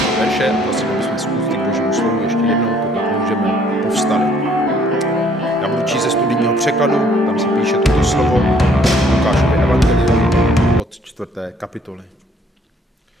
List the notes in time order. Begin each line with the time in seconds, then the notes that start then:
0.01 D3 A3 C4 F#4
0.25 A3 C4 F#4
0.50 D3 A3 C4 F#4
0.74 C3 E3 G3 C4 E4
0.98 C3 E3 G3 C4 E4
1.24 G3 C4 E4
1.48 E3 G3 C4 E4
1.73 G3 C4 E4
1.96 A#2 D3 A#3 D4 F4
2.21 A#3 D4 F4
2.46 D3 A#3 D4 F4
2.94 G3 A3 D4 G4
3.20 A3 D4 G4
3.44 G3 A3 D4 G4
3.69 A3 D4 G4
3.94 D3 A3 C4 F#4
4.18 A3 C4 F#4
4.42 D3 A3 C4 F#4
4.67 C3 E3 G3 C4 E4
4.91 C3 E3 G3 C4 E4
5.14 G3 C4 E4
5.39 E3 G3 C4 E4
5.64 G3 C4 E4
5.88 A#2 D3 A#3 D4 F4
6.14 A#3 D4 F4
6.38 D3 A#3 D4 F4
6.87 G3 A3 D4 G4
7.12 A3 D4 G4
7.36 G3 A3 D4 G4
7.61 A3 D4 G4
7.86 D2 D3 A3 C4 F#4, kick, floor tom
8.09 D2 C4 F#4
8.14 A3
8.35 B1 D3 A3 C4 F#4
8.59 C2 C3 E3 G3 C4 E4, floor tom
8.83 C2 C3 E3 G3 C4 E4, snare, floor tom
9.09 G3 C4 E4
9.33 C2 E3 G3 C4 E4, floor tom
9.57 C2 G3 C4 E4
9.80 A#1 A#2 D3 A#3 D4 F4, kick
10.06 A#1 A#3 D4 F4, floor tom
10.31 A#1 D3 A#3 D4 F4, floor tom
10.57 F#1, floor tom, mid tom